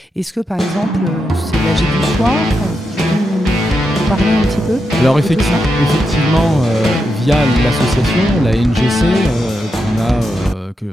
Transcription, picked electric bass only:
0, 0, Header, 1, 3, 480
1, 0, Start_track
1, 0, Tempo, 481928
1, 1540, Time_signature, 4, 2, 24, 8
1, 10491, End_track
2, 0, Start_track
2, 0, Title_t, "Picked electric bass"
2, 0, Program_c, 0, 34
2, 1541, Note_on_c, 0, 33, 86
2, 1763, Note_off_c, 0, 33, 0
2, 1783, Note_on_c, 0, 38, 92
2, 2116, Note_off_c, 0, 38, 0
2, 2143, Note_on_c, 0, 33, 68
2, 2252, Note_off_c, 0, 33, 0
2, 2257, Note_on_c, 0, 33, 98
2, 2481, Note_off_c, 0, 33, 0
2, 2499, Note_on_c, 0, 33, 80
2, 2722, Note_off_c, 0, 33, 0
2, 3006, Note_on_c, 0, 40, 93
2, 3105, Note_off_c, 0, 40, 0
2, 3461, Note_on_c, 0, 33, 89
2, 3683, Note_off_c, 0, 33, 0
2, 3701, Note_on_c, 0, 38, 77
2, 4034, Note_off_c, 0, 38, 0
2, 4059, Note_on_c, 0, 33, 81
2, 4170, Note_off_c, 0, 33, 0
2, 4181, Note_on_c, 0, 33, 97
2, 4403, Note_off_c, 0, 33, 0
2, 4423, Note_on_c, 0, 33, 71
2, 4643, Note_off_c, 0, 33, 0
2, 4905, Note_on_c, 0, 40, 85
2, 5013, Note_off_c, 0, 40, 0
2, 5388, Note_on_c, 0, 33, 92
2, 5606, Note_off_c, 0, 33, 0
2, 5627, Note_on_c, 0, 38, 83
2, 5957, Note_off_c, 0, 38, 0
2, 5978, Note_on_c, 0, 33, 78
2, 6089, Note_off_c, 0, 33, 0
2, 6109, Note_on_c, 0, 33, 97
2, 6327, Note_off_c, 0, 33, 0
2, 6345, Note_on_c, 0, 33, 80
2, 6564, Note_off_c, 0, 33, 0
2, 6828, Note_on_c, 0, 40, 91
2, 6934, Note_off_c, 0, 40, 0
2, 7299, Note_on_c, 0, 33, 92
2, 7521, Note_off_c, 0, 33, 0
2, 7533, Note_on_c, 0, 38, 85
2, 7870, Note_off_c, 0, 38, 0
2, 7895, Note_on_c, 0, 33, 75
2, 8008, Note_off_c, 0, 33, 0
2, 8024, Note_on_c, 0, 33, 100
2, 8244, Note_off_c, 0, 33, 0
2, 8258, Note_on_c, 0, 33, 81
2, 8481, Note_off_c, 0, 33, 0
2, 8737, Note_on_c, 0, 45, 92
2, 9184, Note_off_c, 0, 45, 0
2, 9217, Note_on_c, 0, 33, 81
2, 9442, Note_off_c, 0, 33, 0
2, 9706, Note_on_c, 0, 31, 86
2, 9927, Note_off_c, 0, 31, 0
2, 9939, Note_on_c, 0, 33, 70
2, 10046, Note_off_c, 0, 33, 0
2, 10052, Note_on_c, 0, 36, 84
2, 10168, Note_off_c, 0, 36, 0
2, 10189, Note_on_c, 0, 33, 67
2, 10409, Note_off_c, 0, 33, 0
2, 10422, Note_on_c, 0, 31, 85
2, 10491, Note_off_c, 0, 31, 0
2, 10491, End_track
3, 0, Start_track
3, 0, Title_t, "Muted picked electric bass strokes"
3, 9471, Note_on_c, 9, 29, 33
3, 9571, Note_off_c, 9, 29, 0
3, 10491, End_track
0, 0, End_of_file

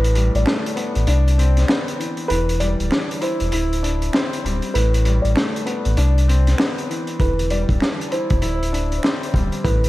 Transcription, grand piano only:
0, 0, Header, 1, 2, 480
1, 0, Start_track
1, 0, Tempo, 612245
1, 1802, Time_signature, 4, 2, 24, 8
1, 7751, End_track
2, 0, Start_track
2, 0, Title_t, "Grand piano"
2, 0, Program_c, 0, 0
2, 0, Note_on_c, 0, 45, 91
2, 13, Control_c, 0, 64, 127
2, 121, Note_on_c, 0, 55, 76
2, 353, Note_on_c, 0, 57, 86
2, 594, Note_on_c, 0, 59, 85
2, 838, Note_off_c, 0, 57, 0
2, 838, Note_off_c, 0, 59, 0
2, 841, Note_on_c, 0, 62, 98
2, 842, Note_off_c, 0, 55, 0
2, 843, Note_off_c, 0, 45, 0
2, 853, Control_c, 0, 64, 0
2, 975, Control_c, 0, 64, 127
2, 1082, Note_on_c, 0, 60, 84
2, 1315, Note_on_c, 0, 59, 85
2, 1560, Note_on_c, 0, 52, 75
2, 1795, Note_off_c, 0, 52, 0
2, 1799, Note_off_c, 0, 59, 0
2, 1802, Note_off_c, 0, 60, 0
2, 1802, Note_off_c, 0, 62, 0
2, 1806, Note_on_c, 0, 52, 93
2, 1813, Control_c, 0, 64, 0
2, 1955, Control_c, 0, 64, 127
2, 2045, Note_on_c, 0, 55, 82
2, 2279, Note_on_c, 0, 62, 82
2, 2516, Note_on_c, 0, 64, 90
2, 2748, Note_off_c, 0, 64, 0
2, 2760, Note_on_c, 0, 64, 97
2, 2761, Note_off_c, 0, 62, 0
2, 2763, Note_off_c, 0, 55, 0
2, 2764, Note_off_c, 0, 52, 0
2, 2773, Control_c, 0, 64, 0
2, 2916, Control_c, 0, 64, 127
2, 3000, Note_on_c, 0, 62, 79
2, 3236, Note_on_c, 0, 60, 87
2, 3490, Note_on_c, 0, 55, 80
2, 3719, Note_off_c, 0, 60, 0
2, 3721, Note_off_c, 0, 62, 0
2, 3721, Note_off_c, 0, 64, 0
2, 3724, Note_on_c, 0, 45, 92
2, 3726, Note_off_c, 0, 55, 0
2, 3733, Control_c, 0, 64, 0
2, 3863, Control_c, 0, 64, 127
2, 3962, Note_on_c, 0, 55, 80
2, 4194, Note_on_c, 0, 57, 88
2, 4438, Note_on_c, 0, 59, 84
2, 4678, Note_off_c, 0, 57, 0
2, 4680, Note_off_c, 0, 59, 0
2, 4682, Note_off_c, 0, 55, 0
2, 4683, Note_off_c, 0, 45, 0
2, 4684, Note_on_c, 0, 62, 97
2, 4691, Control_c, 0, 64, 0
2, 4849, Control_c, 0, 64, 127
2, 4923, Note_on_c, 0, 60, 84
2, 5157, Note_on_c, 0, 59, 81
2, 5401, Note_on_c, 0, 52, 76
2, 5636, Note_off_c, 0, 52, 0
2, 5640, Note_off_c, 0, 59, 0
2, 5643, Note_off_c, 0, 60, 0
2, 5643, Note_off_c, 0, 62, 0
2, 5648, Note_on_c, 0, 52, 90
2, 5652, Control_c, 0, 64, 0
2, 5796, Control_c, 0, 64, 127
2, 5885, Note_on_c, 0, 55, 82
2, 6121, Note_on_c, 0, 62, 81
2, 6358, Note_on_c, 0, 64, 86
2, 6589, Note_off_c, 0, 64, 0
2, 6600, Note_on_c, 0, 64, 97
2, 6602, Note_off_c, 0, 62, 0
2, 6604, Note_off_c, 0, 55, 0
2, 6605, Note_off_c, 0, 52, 0
2, 6613, Control_c, 0, 64, 0
2, 6735, Control_c, 0, 64, 127
2, 6841, Note_on_c, 0, 62, 82
2, 7078, Note_on_c, 0, 60, 86
2, 7331, Note_on_c, 0, 55, 83
2, 7560, Note_off_c, 0, 60, 0
2, 7561, Note_off_c, 0, 64, 0
2, 7562, Note_off_c, 0, 62, 0
2, 7567, Note_off_c, 0, 55, 0
2, 7567, Note_on_c, 0, 45, 91
2, 7571, Control_c, 0, 64, 0
2, 7723, Control_c, 0, 64, 127
2, 7751, Note_off_c, 0, 45, 0
2, 7751, End_track
0, 0, End_of_file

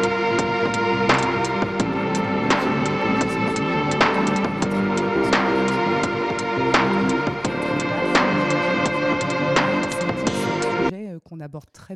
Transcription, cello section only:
0, 0, Header, 1, 2, 480
1, 0, Start_track
1, 0, Key_signature, -2, "minor"
1, 0, Tempo, 352941
1, 526, Time_signature, 4, 2, 24, 8
1, 14817, End_track
2, 0, Start_track
2, 0, Title_t, "Cello section"
2, 0, Program_c, 0, 48
2, 0, Note_on_c, 0, 55, 84
2, 0, Note_on_c, 0, 65, 80
2, 0, Note_on_c, 0, 70, 93
2, 2407, Note_off_c, 0, 65, 0
2, 2407, Note_off_c, 0, 70, 0
2, 2443, Note_on_c, 0, 60, 78
2, 2444, Note_on_c, 0, 69, 91
2, 6246, Note_off_c, 0, 60, 0
2, 6246, Note_off_c, 0, 69, 0
2, 6288, Note_on_c, 0, 65, 75
2, 6288, Note_on_c, 0, 70, 92
2, 10071, Note_off_c, 0, 55, 0
2, 10089, Note_off_c, 0, 65, 0
2, 10089, Note_off_c, 0, 70, 0
2, 10125, Note_on_c, 0, 62, 78
2, 10125, Note_on_c, 0, 72, 92
2, 10126, Note_on_c, 0, 53, 89
2, 13927, Note_off_c, 0, 62, 0
2, 13927, Note_off_c, 0, 72, 0
2, 13928, Note_off_c, 0, 53, 0
2, 13966, Note_on_c, 0, 70, 91
2, 13968, Note_on_c, 0, 55, 82
2, 13968, Note_on_c, 0, 65, 73
2, 14817, Note_off_c, 0, 55, 0
2, 14817, Note_off_c, 0, 65, 0
2, 14817, Note_off_c, 0, 70, 0
2, 14817, End_track
0, 0, End_of_file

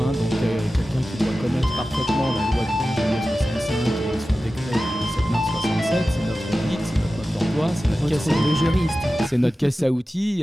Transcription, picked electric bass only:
0, 0, Header, 1, 2, 480
1, 0, Start_track
1, 0, Key_signature, 0, "minor"
1, 0, Tempo, 443131
1, 1774, Time_signature, 4, 2, 24, 8
1, 10046, End_track
2, 0, Start_track
2, 0, Title_t, "Picked electric bass"
2, 0, Program_c, 0, 34
2, 144, Note_on_c, 0, 33, 86
2, 259, Note_off_c, 0, 33, 0
2, 318, Note_on_c, 0, 33, 88
2, 508, Note_off_c, 0, 33, 0
2, 620, Note_on_c, 0, 33, 91
2, 737, Note_off_c, 0, 33, 0
2, 813, Note_on_c, 0, 33, 84
2, 998, Note_off_c, 0, 33, 0
2, 1104, Note_on_c, 0, 43, 77
2, 1219, Note_off_c, 0, 43, 0
2, 1287, Note_on_c, 0, 33, 84
2, 1474, Note_off_c, 0, 33, 0
2, 1593, Note_on_c, 0, 40, 80
2, 1706, Note_off_c, 0, 40, 0
2, 1768, Note_on_c, 0, 38, 86
2, 1955, Note_off_c, 0, 38, 0
2, 2068, Note_on_c, 0, 38, 81
2, 2182, Note_off_c, 0, 38, 0
2, 2253, Note_on_c, 0, 38, 88
2, 2438, Note_off_c, 0, 38, 0
2, 2551, Note_on_c, 0, 38, 89
2, 2664, Note_off_c, 0, 38, 0
2, 2730, Note_on_c, 0, 38, 84
2, 2916, Note_off_c, 0, 38, 0
2, 3026, Note_on_c, 0, 48, 93
2, 3141, Note_off_c, 0, 48, 0
2, 3209, Note_on_c, 0, 38, 88
2, 3395, Note_off_c, 0, 38, 0
2, 3505, Note_on_c, 0, 38, 84
2, 3620, Note_off_c, 0, 38, 0
2, 3690, Note_on_c, 0, 38, 84
2, 3876, Note_off_c, 0, 38, 0
2, 3989, Note_on_c, 0, 38, 84
2, 4103, Note_off_c, 0, 38, 0
2, 4166, Note_on_c, 0, 38, 88
2, 4353, Note_off_c, 0, 38, 0
2, 4459, Note_on_c, 0, 38, 85
2, 4576, Note_off_c, 0, 38, 0
2, 4653, Note_on_c, 0, 38, 85
2, 4838, Note_off_c, 0, 38, 0
2, 4946, Note_on_c, 0, 48, 97
2, 5061, Note_off_c, 0, 48, 0
2, 5128, Note_on_c, 0, 38, 86
2, 5315, Note_off_c, 0, 38, 0
2, 5425, Note_on_c, 0, 32, 84
2, 5540, Note_off_c, 0, 32, 0
2, 5619, Note_on_c, 0, 33, 86
2, 5802, Note_off_c, 0, 33, 0
2, 5912, Note_on_c, 0, 33, 83
2, 6025, Note_off_c, 0, 33, 0
2, 6091, Note_on_c, 0, 33, 96
2, 6277, Note_off_c, 0, 33, 0
2, 6395, Note_on_c, 0, 33, 86
2, 6507, Note_off_c, 0, 33, 0
2, 6580, Note_on_c, 0, 33, 99
2, 6763, Note_off_c, 0, 33, 0
2, 6875, Note_on_c, 0, 43, 93
2, 6988, Note_off_c, 0, 43, 0
2, 7053, Note_on_c, 0, 33, 94
2, 7238, Note_off_c, 0, 33, 0
2, 7346, Note_on_c, 0, 33, 76
2, 7461, Note_off_c, 0, 33, 0
2, 7538, Note_on_c, 0, 33, 94
2, 7722, Note_off_c, 0, 33, 0
2, 7831, Note_on_c, 0, 33, 77
2, 7944, Note_off_c, 0, 33, 0
2, 8017, Note_on_c, 0, 33, 90
2, 8202, Note_off_c, 0, 33, 0
2, 8312, Note_on_c, 0, 33, 82
2, 8425, Note_off_c, 0, 33, 0
2, 8502, Note_on_c, 0, 33, 87
2, 8685, Note_off_c, 0, 33, 0
2, 8793, Note_on_c, 0, 43, 87
2, 8907, Note_off_c, 0, 43, 0
2, 8976, Note_on_c, 0, 33, 84
2, 9161, Note_off_c, 0, 33, 0
2, 9272, Note_on_c, 0, 39, 79
2, 9385, Note_off_c, 0, 39, 0
2, 9463, Note_on_c, 0, 28, 84
2, 9646, Note_off_c, 0, 28, 0
2, 9758, Note_on_c, 0, 28, 88
2, 9870, Note_off_c, 0, 28, 0
2, 9943, Note_on_c, 0, 28, 91
2, 10046, Note_off_c, 0, 28, 0
2, 10046, End_track
0, 0, End_of_file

